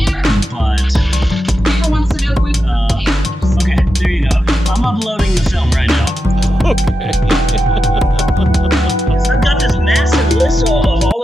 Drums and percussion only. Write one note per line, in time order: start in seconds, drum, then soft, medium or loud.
0.07 kick loud
0.07 closed hi-hat medium
0.25 snare loud
0.34 mid tom medium
0.42 closed hi-hat medium
0.60 mid tom medium
0.78 closed hi-hat medium
0.95 kick loud
0.95 mid tom medium
1.13 closed hi-hat medium
1.22 kick medium
1.31 mid tom medium
1.48 kick loud
1.48 closed hi-hat medium
1.58 mid tom medium
1.66 snare loud
1.84 closed hi-hat medium
1.93 mid tom medium
2.11 kick loud
2.19 closed hi-hat medium
2.28 mid tom medium
2.37 kick loud
2.54 closed hi-hat medium
2.54 mid tom medium
2.90 kick loud
2.90 closed hi-hat medium
2.90 mid tom medium
3.07 snare loud
3.25 closed hi-hat medium
3.25 mid tom medium
3.52 mid tom medium
3.60 closed hi-hat medium
3.78 kick loud
3.87 mid tom medium
3.95 closed hi-hat medium
4.05 kick medium
4.23 mid tom medium
4.31 kick loud
4.31 closed hi-hat medium
4.49 snare loud
4.49 mid tom medium
4.66 closed hi-hat medium
4.75 closed hi-hat soft
4.84 mid tom medium
5.02 closed hi-hat medium
5.19 kick loud
5.19 mid tom medium
5.19 crash loud
5.37 closed hi-hat medium
5.37 mid tom medium
5.46 kick loud
5.64 mid tom medium
5.72 kick medium
5.72 closed hi-hat medium
5.81 mid tom medium
5.90 snare loud
5.99 mid tom medium
6.07 closed hi-hat medium
6.16 closed hi-hat soft
6.25 mid tom medium
6.42 closed hi-hat medium
6.42 mid tom medium
6.60 kick loud
6.60 mid tom medium
6.78 closed hi-hat medium
6.87 kick loud
6.87 mid tom medium
7.05 mid tom medium
7.13 closed hi-hat medium
7.22 mid tom medium
7.31 snare loud
7.49 closed hi-hat medium
7.49 mid tom medium
7.58 closed hi-hat soft
7.66 mid tom medium
7.84 closed hi-hat medium
7.84 mid tom medium
8.01 kick loud
8.11 mid tom medium
8.19 closed hi-hat medium
8.28 kick loud
8.28 mid tom medium
8.46 mid tom medium
8.54 kick medium
8.54 closed hi-hat medium
8.72 snare loud
8.72 mid tom medium
8.90 closed hi-hat medium
8.90 mid tom medium
8.99 closed hi-hat soft
9.07 mid tom medium
9.25 closed hi-hat medium
9.34 mid tom medium
9.43 kick loud
9.52 mid tom soft
9.54 mid tom soft
9.57 closed hi-hat medium
9.57 mid tom soft
9.60 mid tom soft
9.63 mid tom soft
9.66 mid tom soft
9.69 kick loud
9.69 mid tom medium
9.96 closed hi-hat medium
9.96 mid tom medium
10.13 snare loud
10.13 mid tom medium
10.31 closed hi-hat medium
10.31 mid tom medium
10.40 closed hi-hat soft
10.58 mid tom soft
10.66 closed hi-hat medium
10.75 mid tom soft
10.84 kick loud
10.84 mid tom medium
11.01 closed hi-hat medium
11.01 mid tom medium